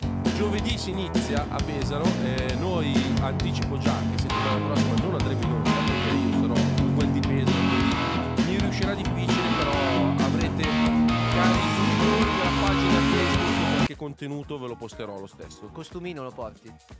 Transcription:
0.02 picked electric bass F#1, kick
0.23 picked electric bass F1, snare, open hi-hat
0.58 kick
0.69 picked electric bass E1, kick, open hi-hat
0.92 picked electric bass E2
1.14 picked electric bass E1, snare, open hi-hat
1.37 picked electric bass E1, kick
1.59 picked electric bass E1, kick, open hi-hat
1.82 picked electric bass B1, kick
2.04 picked electric bass B1, snare, open hi-hat
2.27 picked electric bass B1
2.38 kick
2.49 picked electric bass F#1, kick, open hi-hat
2.73 picked electric bass F#1
2.94 picked electric bass F#1, snare, open hi-hat
3.17 picked electric bass F#1, kick
3.39 picked electric bass F#1, kick, open hi-hat
3.62 picked electric bass F#1, kick
3.84 picked electric bass F#1, snare, open hi-hat
4.19 kick
4.29 picked electric bass G#1, overdriven electric guitar G#2 D#3 G#3, kick, open hi-hat
4.52 picked electric bass G#2, overdriven electric guitar G#2 D#3
4.74 picked electric bass G#1, overdriven electric guitar G#2 D#3, snare, open hi-hat
4.98 picked electric bass G#1, overdriven electric guitar G#2 D#3, kick
5.20 picked electric bass G#1, overdriven electric guitar G#2 D#3, kick, open hi-hat
5.42 picked electric bass D#2, overdriven electric guitar G#2 D#3, kick
5.64 picked electric bass D#2, overdriven electric guitar G#2 D#3 G#3, snare, open hi-hat
5.87 picked electric bass F#1, overdriven electric guitar F#2 C#3 F#3, kick
6.09 picked electric bass F#1, overdriven electric guitar F#2 C#3, open hi-hat
6.33 picked electric bass F#1, overdriven electric guitar F#2 C#3
6.55 picked electric bass F#1, overdriven electric guitar F#2 C#3, snare, open hi-hat
6.78 picked electric bass F#1, overdriven electric guitar F#2 C#3, kick
7.00 picked electric bass F#1, overdriven electric guitar F#2 C#3, kick, open hi-hat
7.23 picked electric bass F#1, overdriven electric guitar F#2 C#3, kick
7.46 picked electric bass F#1, overdriven electric guitar F#2 C#3 F#3, snare, open hi-hat
7.69 overdriven electric guitar F#2 C#3 F#3
7.80 kick
7.91 picked electric bass E1, overdriven electric guitar E2 B2 E3, kick, open hi-hat
8.14 picked electric bass E2, overdriven electric guitar E2 B2
8.37 picked electric bass E1, overdriven electric guitar E2 B2, snare, open hi-hat
8.59 picked electric bass E1, overdriven electric guitar E2 B2, kick
8.82 picked electric bass E1, overdriven electric guitar E2 B2, kick, open hi-hat
9.05 picked electric bass B1, overdriven electric guitar E2 B2, kick
9.27 picked electric bass B1, overdriven electric guitar E2 B2 E3, snare, open hi-hat
9.50 picked electric bass B1, overdriven electric guitar E2 B2 E3
9.62 kick
9.73 picked electric bass F#1, overdriven electric guitar F#2 C#3 F#3, kick, open hi-hat
9.95 picked electric bass F#1, overdriven electric guitar F#2 C#3
10.18 picked electric bass F#1, overdriven electric guitar F#2 C#3, snare, open hi-hat
10.41 picked electric bass F#1, overdriven electric guitar F#2 C#3, kick
10.63 picked electric bass D#2, overdriven electric guitar D#3 A#3 D#4, kick, open hi-hat
10.86 picked electric bass D#2, overdriven electric guitar D#3 A#3, kick
11.08 picked electric bass A#1, overdriven electric guitar D#3 A#3 D#4, kick
11.31 overdriven electric guitar D#3 A#3 D#4, kick
11.44 snare
11.54 picked electric bass G#1, overdriven electric guitar G#2 D#3 G#3, kick, crash
11.76 picked electric bass G#1, crash
11.89 snare
11.99 picked electric bass D#2, overdriven electric guitar G#2 D#3 G#3, snare, crash
12.21 overdriven electric guitar G#2 D#3 G#3, kick, crash
12.44 picked electric bass C#2, overdriven electric guitar C#3 G#3 C#4, crash
12.67 picked electric bass C#2, kick, crash
12.89 picked electric bass C#2, overdriven electric guitar C#3 G#3 C#4, snare, crash
13.11 picked electric bass F2, overdriven electric guitar C#3 G#3 C#4, crash
13.34 picked electric bass F#1, overdriven electric guitar F#2 C#3 F#3, kick, crash
13.46 snare
13.56 picked electric bass F#1, crash
13.78 picked electric bass C#2, overdriven electric guitar F#2 C#3 F#3, snare, crash

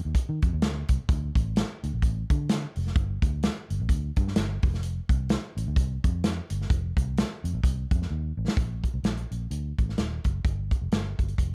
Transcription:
0.05 fingered electric bass D#2
0.15 kick, closed hi-hat
0.29 fingered electric bass D#3
0.42 fingered electric bass F2, kick, closed hi-hat
0.53 fingered electric bass D#2
0.62 fingered electric bass D2, snare, closed hi-hat
0.88 fingered electric bass C2, kick, closed hi-hat
1.09 fingered electric bass D2, kick, closed hi-hat
1.35 fingered electric bass A1, kick, closed hi-hat
1.56 snare, closed hi-hat
1.83 fingered electric bass D2, closed hi-hat
1.94 fingered electric bass A#1
2.02 fingered electric bass A1, kick, closed hi-hat
2.30 fingered electric bass D3, kick, closed hi-hat
2.49 snare, closed hi-hat
2.76 fingered electric bass F1, open hi-hat
2.87 snare
2.96 fingered electric bass G1, kick, closed hi-hat
3.22 fingered electric bass D2, kick, closed hi-hat
3.43 snare, closed hi-hat
3.70 fingered electric bass G1, closed hi-hat
3.80 fingered electric bass A#1
3.89 fingered electric bass D2, kick, closed hi-hat
4.16 fingered electric bass G2, kick, closed hi-hat
4.28 snare
4.36 fingered electric bass G1, snare, closed hi-hat
4.62 fingered electric bass F1, kick, open hi-hat
4.74 snare
4.83 closed hi-hat
5.09 fingered electric bass C2, kick, closed hi-hat
5.29 snare, closed hi-hat
5.57 fingered electric bass A1, closed hi-hat
5.67 fingered electric bass D2
5.76 fingered electric bass C2, kick, closed hi-hat
6.04 fingered electric bass F2, kick, closed hi-hat
6.24 snare, closed hi-hat
6.50 fingered electric bass G1, closed hi-hat
6.61 snare
6.70 fingered electric bass F1, kick, closed hi-hat
6.97 fingered electric bass C2, kick, closed hi-hat
7.17 snare, closed hi-hat
7.44 fingered electric bass F2, closed hi-hat
7.53 fingered electric bass A#1
7.63 fingered electric bass C2, kick, closed hi-hat
7.91 fingered electric bass F2, kick, closed hi-hat
8.02 snare
8.10 fingered electric bass D#2
8.37 fingered electric bass A1
8.48 snare
8.57 fingered electric bass A#1, kick, closed hi-hat
8.84 kick, closed hi-hat
8.94 fingered electric bass C2
9.03 fingered electric bass A#1, snare, closed hi-hat
9.17 closed hi-hat
9.31 fingered electric bass A#1, closed hi-hat
9.51 fingered electric bass D2, closed hi-hat
9.78 fingered electric bass A1, kick, closed hi-hat
9.89 snare
9.98 fingered electric bass D#1, snare, closed hi-hat
10.24 fingered electric bass F#1, kick, closed hi-hat
10.45 fingered electric bass G1, kick, closed hi-hat
10.71 kick, closed hi-hat
10.82 fingered electric bass F1
10.92 fingered electric bass G1, snare, closed hi-hat
11.19 fingered electric bass G1, kick, closed hi-hat
11.28 closed hi-hat
11.38 fingered electric bass F1, kick, closed hi-hat

